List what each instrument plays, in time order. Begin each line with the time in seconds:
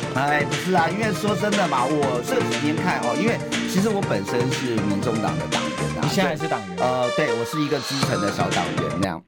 0.02 fm bass F1, analog synth pad F3 D#4 A4, grand piano C4 D#4 F4 A4, clean electric guitar D4, supersaw synth A4, kick, closed hi-hat
0.15 closed hi-hat
0.27 grand piano C4 D#4 F4 A4, clean electric guitar C4, closed hi-hat
0.40 fm bass F2, supersaw synth A4, muted clean electric guitar stroke, kick, closed hi-hat
0.52 muted clean electric guitar stroke, snare, clap, closed hi-hat
0.65 closed hi-hat
0.77 fm bass F1, grand piano C4 D#4 F4 A4, clean electric guitar D#4, supersaw synth C5, kick, closed hi-hat
0.90 clean electric guitar D4, closed hi-hat
1.03 supersaw synth D#5, kick, closed hi-hat
1.15 clean electric guitar C4, closed hi-hat
1.27 fm bass C2, supersaw synth D5, muted clean electric guitar stroke, kick, closed hi-hat
1.40 clean electric guitar D#4, closed hi-hat
1.52 clean electric guitar D4, supersaw synth C5, snare, clap, closed hi-hat
1.65 muted clean electric guitar stroke, closed hi-hat
1.78 fm bass F1, open hi-hat
1.90 clean electric guitar C4, closed hi-hat
2.02 fm bass A#1, grand piano A#3 D4 F4 A4, clean electric guitar A#3, analog synth pad A#3 D4 A4, supersaw synth A4, kick, closed hi-hat
2.15 closed hi-hat
2.27 grand piano A#3 D4 F4 A4, muted clean electric guitar stroke, closed hi-hat
2.40 fm bass A#2, clean electric guitar C4, supersaw synth A4, closed hi-hat
2.52 clean electric guitar D4, snare, clap, closed hi-hat
2.65 muted clean electric guitar stroke, closed hi-hat
2.77 fm bass A#1, grand piano A#3 D4 F4 A4, supersaw synth A#4, kick, closed hi-hat
2.90 clean electric guitar F4, closed hi-hat
3.03 supersaw synth D5, muted clean electric guitar stroke, closed hi-hat
3.15 closed hi-hat
3.27 fm bass C2, clean electric guitar C4, supersaw synth A#4, kick, closed hi-hat
3.40 clean electric guitar D4, closed hi-hat
3.52 fm bass A#1, muted clean electric guitar stroke, snare, clap, closed hi-hat
3.65 closed hi-hat
3.78 fm bass G1, clean electric guitar C4, kick, open hi-hat
3.90 clean electric guitar A#3, closed hi-hat
4.02 fm bass C2, analog synth pad C3 A#3 D#4, grand piano C4 D#4 G4 A#4, clean electric guitar D4, supersaw synth A#4, kick, closed hi-hat
4.15 closed hi-hat
4.27 grand piano C4 D#4 G4 A#4, clean electric guitar C4, closed hi-hat
4.40 fm bass C3, supersaw synth A#4, muted clean electric guitar stroke, kick, closed hi-hat
4.52 muted clean electric guitar stroke, snare, clap, closed hi-hat
4.65 closed hi-hat
4.77 fm bass C2, grand piano C4 D#4 G4 A#4, clean electric guitar D#4, supersaw synth C5, kick, closed hi-hat
4.90 clean electric guitar D4, closed hi-hat
5.03 supersaw synth D#5, kick, closed hi-hat
5.15 clean electric guitar C4, closed hi-hat
5.27 fm bass D#2, supersaw synth D5, muted clean electric guitar stroke, kick, closed hi-hat
5.40 clean electric guitar D#4, closed hi-hat
5.52 clean electric guitar D4, supersaw synth C5, snare, clap, closed hi-hat
5.65 muted clean electric guitar stroke, closed hi-hat
5.78 fm bass D2, open hi-hat
5.90 clean electric guitar C4, closed hi-hat
6.03 supersaw synth G4, kick, snare
6.40 supersaw synth G4
6.78 supersaw synth A#4
7.03 supersaw synth D5, reverse cymbal
7.28 supersaw synth A#4
7.53 synth pluck D6
8.02 fm bass F1, grand piano C4 D#4 F4 A4 C5, clean electric guitar D4, synth pluck D#6, kick, closed hi-hat, crash
8.09 synth pluck F6
8.15 synth pluck D#6, closed hi-hat
8.28 fm bass F1, clean electric guitar C4, synth pluck F6, closed hi-hat
8.40 grand piano C4 D#4 F4 A4 D#5, muted clean electric guitar stroke, kick, closed hi-hat
8.52 muted clean electric guitar stroke, snare, clap, closed hi-hat
8.65 fm bass F1, closed hi-hat
8.77 clean electric guitar D#4, synth pluck D6, kick, closed hi-hat
8.90 fm bass G1, clean electric guitar D4, closed hi-hat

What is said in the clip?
哎，不是啊，因为说真的嘛，我这几天看哦，因为其实我本身是民众党的党员啊，你现在是党员？呃，对，我是一个基层的小党员那样。